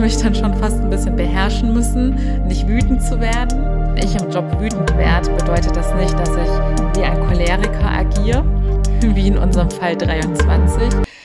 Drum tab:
HH |----------------|x--xx--xx--xx--x|x--xx--xx--xx--x|x--xx--xx--xx--x|
SD |----------------|------------r---|------------r---|------------r---|
T2 |----------------|-------o---o-o--|-------o--o-----|-------o---o-o--|
BD |----------------|o---------o-----|o---------o--o--|o---------o-----|